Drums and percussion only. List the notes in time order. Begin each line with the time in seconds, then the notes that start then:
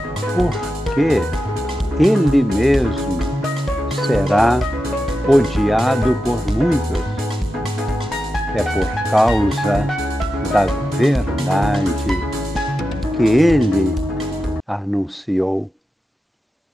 0.16 cross-stick, closed hi-hat
0.29 closed hi-hat
0.40 kick, closed hi-hat
0.52 cross-stick
0.63 closed hi-hat
0.75 closed hi-hat
0.86 kick, cross-stick, closed hi-hat
1.10 closed hi-hat
1.22 closed hi-hat
1.33 kick, cross-stick, closed hi-hat
1.56 closed hi-hat
1.69 cross-stick, closed hi-hat
1.80 kick, closed hi-hat
2.04 cross-stick, closed hi-hat
2.16 closed hi-hat
2.27 kick, closed hi-hat
2.51 closed hi-hat
2.63 closed hi-hat
2.74 kick, cross-stick, closed hi-hat
2.97 closed hi-hat
3.10 closed hi-hat
3.21 kick, cross-stick, closed hi-hat
3.44 closed hi-hat
3.56 cross-stick, closed hi-hat
3.68 kick, closed hi-hat
3.91 cross-stick, closed hi-hat
4.04 closed hi-hat
4.15 kick, closed hi-hat
4.27 cross-stick
4.38 closed hi-hat
4.50 closed hi-hat
4.61 kick, cross-stick, closed hi-hat
4.84 closed hi-hat
4.97 closed hi-hat
5.08 kick, cross-stick, closed hi-hat
5.32 closed hi-hat
5.44 cross-stick, closed hi-hat
5.55 kick, closed hi-hat
5.79 cross-stick, closed hi-hat
5.91 closed hi-hat
6.02 kick, closed hi-hat
6.25 closed hi-hat
6.38 closed hi-hat
6.48 kick, cross-stick, closed hi-hat
6.72 closed hi-hat
6.84 closed hi-hat
6.95 kick, cross-stick, closed hi-hat
7.19 closed hi-hat
7.31 cross-stick, closed hi-hat
7.42 kick, closed hi-hat
7.66 cross-stick, closed hi-hat
7.78 closed hi-hat
7.88 kick, closed hi-hat
8.00 cross-stick
8.12 closed hi-hat
8.24 closed hi-hat
8.35 kick, cross-stick, closed hi-hat
8.58 closed hi-hat
8.70 closed hi-hat
8.82 kick, cross-stick, closed hi-hat
9.05 closed hi-hat
9.17 cross-stick, closed hi-hat
9.28 kick, closed hi-hat
9.51 cross-stick, closed hi-hat
9.64 closed hi-hat
9.75 kick, closed hi-hat
9.98 closed hi-hat
10.10 closed hi-hat
10.22 kick, cross-stick, closed hi-hat
10.45 closed hi-hat
10.57 closed hi-hat
10.68 kick, cross-stick, closed hi-hat
10.92 closed hi-hat
11.03 cross-stick, closed hi-hat
11.15 kick, closed hi-hat
11.38 cross-stick, closed hi-hat
11.51 closed hi-hat
11.62 kick, closed hi-hat
11.74 cross-stick
11.86 closed hi-hat
11.98 closed hi-hat
12.09 kick, cross-stick, closed hi-hat
12.32 closed hi-hat
12.45 closed hi-hat
12.55 kick, snare
12.79 mid tom
12.91 floor tom
13.02 kick, closed hi-hat
13.26 cross-stick, closed hi-hat
13.38 closed hi-hat
13.49 kick, closed hi-hat
13.61 cross-stick
13.73 closed hi-hat
13.86 closed hi-hat
13.97 kick, closed hi-hat
14.20 cross-stick, closed hi-hat
14.32 closed hi-hat
14.44 kick, closed hi-hat